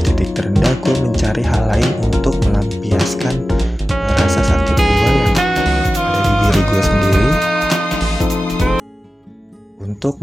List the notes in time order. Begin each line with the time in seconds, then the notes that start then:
0.06 D#2 F#3 D#4 F4 C#5, kick, closed hi-hat
0.26 closed hi-hat
0.36 D#3, closed hi-hat
0.56 D#3, kick, closed hi-hat
0.65 snare, clap, closed hi-hat
0.84 F#3 D#4 F4 C#5, snare, closed hi-hat
0.95 D#2, closed hi-hat
1.14 D#2, kick, closed hi-hat
1.24 D#2, closed hi-hat
1.44 D#2 G#5, closed hi-hat
1.54 A#4 F#5, kick, closed hi-hat
1.73 C#2 F#4 D#5, closed hi-hat
1.83 F4 C#5, snare, clap, closed hi-hat
2.03 A#1 C#4 A#4, closed hi-hat
2.12 F#1 F#3 C#4 F4 A#4, kick, closed hi-hat
2.32 G1, closed hi-hat
2.42 F#1, kick, closed hi-hat
2.62 closed hi-hat
2.71 F#2, closed hi-hat
2.91 F#2 F#3 C#4 F4 G#4, closed hi-hat
3.00 snare, clap, closed hi-hat
3.20 snare, closed hi-hat
3.30 F#1, closed hi-hat
3.49 F#1 F#3 C#4 F4 A#4, kick, closed hi-hat
3.60 A#1, closed hi-hat
3.79 G#1, closed hi-hat
3.89 A#1 C#4, kick, closed hi-hat
4.09 C#2, closed hi-hat
4.18 F2 G#3 C#4 F4 A#4, snare, clap, closed hi-hat
4.38 kick, closed hi-hat
4.48 D#2, kick, closed hi-hat
4.68 D2, closed hi-hat
4.77 C#2 F3 C#4 D#4 G#4 B4 F5 C#6 D#6, kick, closed hi-hat, crash, shaker
4.97 closed hi-hat, shaker
5.06 F3 C#4 D#4 B4, kick, closed hi-hat, shaker
5.26 C#2, kick, closed hi-hat, shaker
5.36 F#4, snare, clap, closed hi-hat, shaker
5.55 C#2 D#3 C#4 D#4 C#5, snare, closed hi-hat, shaker
5.66 C#2, open hi-hat
5.85 kick, closed hi-hat, shaker
5.95 F4, closed hi-hat, shaker
6.14 closed hi-hat, shaker
6.24 B1, kick, closed hi-hat, shaker
6.43 B1, closed hi-hat, shaker
6.50 G#1 D4, snare, clap, closed hi-hat, shaker
6.55 D#4
6.73 closed hi-hat, shaker
6.83 F1 F3 C4 D#4 A4 C6, kick, closed hi-hat, shaker
7.03 closed hi-hat, shaker
7.12 F1 D#4, kick, closed hi-hat, shaker
7.32 closed hi-hat, shaker
7.42 closed hi-hat, shaker
7.61 A1, closed hi-hat, shaker
7.71 snare, clap, closed hi-hat, shaker
7.91 A1, snare, closed hi-hat, shaker
8.01 A1, open hi-hat
8.20 F3 C4 D#4 A4, kick, closed hi-hat, shaker
8.30 closed hi-hat, shaker
8.50 F1, closed hi-hat, shaker
8.59 F1 F3 C4 D#4 G#4, kick, closed hi-hat, shaker
8.67 A4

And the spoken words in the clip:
titik terendah gue mencari hal lain untuk melampiaskan uh, rasa sakit gue yang ada di diri gue sendiri untuk